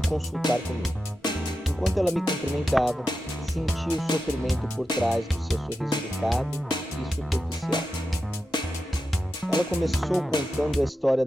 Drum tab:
HH |xxxxxxxxx|xxxxxxxxx|xxxxxxxxx|xxxxxxxxx|
SD |--o---oo-|--o---oo-|-oo---o--|--o---o--|
BD |o---o---o|o---o---o|o---o---o|o---o---o|

HH |xxxxxxxxx|xxxxxxxxx|
SD |-ooo--o-o|-oo---o--|
BD |o---o---o|o---o---o|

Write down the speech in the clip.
consultar comigo. Enquanto ela me cumprimentava, senti o sofrimento por trás do seu sorriso educado e superficial. Ela começou contando a história